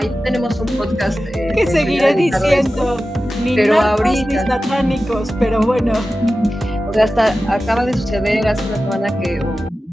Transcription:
0.01 E2 E3 G3 A#3 C4 E4 A#4 D5, kick, closed hi-hat
0.35 G3 A#3 E4 A#4, muted clean electric guitar stroke, closed hi-hat
0.51 E2 A#3, kick
0.67 C5, snare, closed hi-hat
0.84 E2 G3
1.01 E3, muted clean electric guitar stroke, kick, closed hi-hat
1.17 A3
1.34 E5, kick, closed hi-hat
1.50 E2 A3
1.66 E3 G3 A#3 A#4 F5, muted clean electric guitar stroke, kick, closed hi-hat
1.83 G3
1.99 G5, muted clean electric guitar stroke, closed hi-hat, high tom
2.17 mid tom
2.32 G#1 A3, mid tom, open hi-hat
2.49 G3, floor tom
2.65 G1 G2 G3 B3 D4 F4 G4 B4 F5, kick, closed hi-hat, crash
2.82 muted clean electric guitar stroke
2.98 A3, closed hi-hat
3.15 G2 G3 D4 F4 B4, kick
3.31 G2 B3, snare, clap, closed hi-hat
3.48 G2, muted clean electric guitar stroke, closed hi-hat
3.65 closed hi-hat
3.81 D2 D4, closed hi-hat
3.97 D2 G3 D4 F4 B4 G5, kick, closed hi-hat
4.14 B3
4.30 B1 G5, muted clean electric guitar stroke, closed hi-hat
4.47 A3
4.63 G3, snare, clap, closed hi-hat
4.80 A1, muted clean electric guitar stroke
4.96 A1, open hi-hat
5.12 G#1 B3
5.28 G1 G2 G3 D4 F4 B4 F5, kick, closed hi-hat
5.62 A3 D5, closed hi-hat
5.78 G1 G3 D4 F4 B4, muted clean electric guitar stroke, kick
5.95 G2 E5, snare, clap, closed hi-hat
6.12 G2, closed hi-hat
6.28 B3 F5, closed hi-hat
6.45 G1, closed hi-hat
6.60 A1 G3 D4 F4 B4, kick, closed hi-hat
6.94 G1 A3 D5, closed hi-hat
7.27 G1 G3, snare, clap, closed hi-hat
7.60 C#2, muted clean electric guitar stroke, open hi-hat
7.77 A3
7.92 C2 C3 G3 A#3 C4 E4 A#4 E5, kick, closed hi-hat
8.10 muted clean electric guitar stroke
8.26 A#3, closed hi-hat
8.42 A#2 G3 C4 E4 A#4, kick
8.58 C3 C4, snare, clap, closed hi-hat
8.75 C3, muted clean electric guitar stroke, closed hi-hat
8.92 closed hi-hat
9.08 G2 D4, closed hi-hat
9.24 G2 G3 C4 E4 A#4 G5, kick, closed hi-hat
9.41 C4
9.58 E2 G5, muted clean electric guitar stroke, closed hi-hat

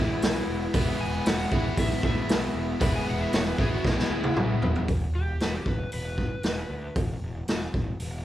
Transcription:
Already playing: D2 E3 G#3 B3 E4 G#4 B4 E5
0.22 B1, snare, open hi-hat
0.48 E1
0.73 E1 E3 G#3 B3 E4 G#4 B4 F#5, kick, open hi-hat
1.01 E1 G#5
1.26 E1 F#5, snare, open hi-hat
1.52 G#1 E3 G#3 B3 E4, kick
1.77 B1 E5, kick, open hi-hat
2.03 D2 E4 G#4 B4 E5, kick
2.29 B1, snare, open hi-hat
2.55 E1
2.80 E1 E3 G#3 B3 E4 G#4 B4 F#5 B5, kick, open hi-hat
2.96 G#5
3.07 E1 F#5
3.21 E5
3.33 E1 C#5, snare, open hi-hat
3.48 B4
3.58 G#1 E3 G#3 B3 E4 G#4, kick
3.74 F#4
3.84 B1 E4, kick, snare
3.99 snare
4.10 D2 E4 G#4 B4 E5
4.24 high tom
4.36 B1, mid tom
4.62 E1, floor tom
4.76 floor tom
4.88 E1, kick, open hi-hat
5.14 E1 G4
5.40 E1 B4, snare, open hi-hat
5.55 G4
5.66 E1 B4, kick
5.92 E1 B4, open hi-hat
6.18 kick
6.43 E1, snare, open hi-hat
6.70 D2
6.96 E1, kick, open hi-hat
7.22 E1
7.47 E1, snare, open hi-hat
7.74 E1, kick
8.00 E1, open hi-hat

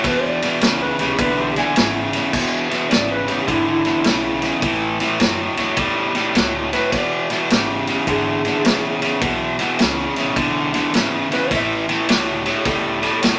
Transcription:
0.04 E1 E2 B2 B4, kick, snare, ride
0.24 D5
0.42 E2 B2, snare, ride
0.60 C#2 E2 C#3, snare, ride
0.82 B4
0.97 B1 E2 C#3 G4, snare, ride
1.19 B1 E2 D3 B4, kick, ride
1.40 G4
1.56 E2 D3 G#5, snare, ride
1.74 G#1 E2 C#3, snare, ride
2.12 E2 C#3, snare, ride
2.33 E1 E2 B2, kick, crash
2.69 E2 B2, snare, ride
2.90 G#1 E2 C#3 D5, snare, ride
3.11 B4
3.27 E2 C#3 G4, snare, ride
3.46 G#1 E2 D3 E4, kick, ride
3.69 E4
3.85 E2 D3, snare, ride
4.04 B1 E2 C#3, snare, ride
4.42 E2 C#3, snare, ride
4.62 A1 A2 E3, kick, ride
5.00 A2 E3, snare, ride
5.19 F#2 A2 F#3, snare, ride
5.56 E2 A2 F#3, snare, ride
5.77 E2 A2 G3, kick, ride
6.15 A2 G3, snare, ride
6.34 C#2 A2 F#3, snare, ride
6.73 A2 F#3 B4, snare, ride
6.92 E1 E2 B2 D5, kick, snare, ride
7.30 E2 B2, snare, ride
7.48 G#1 E2 C#3, snare, ride
7.53 G4
7.87 E2 C#3, snare, ride
8.07 G#1 E2 D3 G#4, kick, ride
8.45 E2 D3, snare, ride
8.64 B1 E2 C#3, snare, ride
9.01 E2 C#3, snare, ride
9.21 B1 E2 B2, kick, ride
9.59 E2 B2, snare, ride
9.79 C#2 E2 C#3, snare, ride
10.16 B1 E2 C#3, snare, ride
10.36 B1 E2 D3, kick, ride
10.73 E2 D3, snare, ride
10.93 G#1 E2 C#3, snare, ride
11.31 E2 C#3 B4, snare, ride
11.51 A1 A2 E3 E5, kick, snare, ride
11.88 A2 E3, snare, ride
12.07 C#2 A2 F#3 G4, snare, ride
12.46 A2 F#3, snare, ride
12.65 C#2 A2 G3 A4, kick, snare, ride
13.02 A2 G3, snare, ride
13.22 E2 A2 F#3, snare, ride

